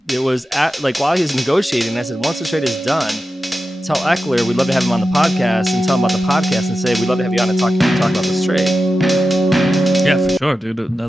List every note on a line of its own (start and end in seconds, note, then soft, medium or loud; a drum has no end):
0.09 10.37 F#4 medium
0.09 3.55 C#5 medium
0.09 closed hi-hat medium
0.52 closed hi-hat medium
0.74 closed hi-hat soft
0.95 closed hi-hat medium
1.16 closed hi-hat soft
1.29 closed hi-hat medium
1.38 closed hi-hat medium
1.72 closed hi-hat medium
1.81 closed hi-hat medium
2.24 closed hi-hat medium
2.45 closed hi-hat soft
2.66 closed hi-hat medium
2.88 closed hi-hat soft
3.01 closed hi-hat medium
3.09 closed hi-hat medium
3.43 closed hi-hat soft
3.52 6.97 F#5 medium
3.52 closed hi-hat medium
3.95 closed hi-hat medium
4.16 closed hi-hat soft
4.38 closed hi-hat medium
4.59 closed hi-hat soft
4.72 closed hi-hat soft
4.81 closed hi-hat medium
5.15 closed hi-hat soft
5.24 closed hi-hat medium
5.66 closed hi-hat medium
5.88 closed hi-hat soft
6.09 closed hi-hat medium
6.31 closed hi-hat soft
6.43 closed hi-hat soft
6.52 closed hi-hat medium
6.86 closed hi-hat soft
6.95 10.37 C#5 medium
6.95 closed hi-hat medium
7.38 closed hi-hat medium
7.59 closed hi-hat soft
7.81 snare loud
7.81 closed hi-hat medium
8.02 closed hi-hat soft
8.15 closed hi-hat soft
8.23 closed hi-hat medium
8.58 closed hi-hat soft
8.66 closed hi-hat medium
9.01 snare soft
9.09 closed hi-hat medium
9.31 closed hi-hat soft
9.52 snare loud
9.52 closed hi-hat medium
9.73 closed hi-hat soft
9.86 closed hi-hat soft
9.95 closed hi-hat medium
10.29 closed hi-hat soft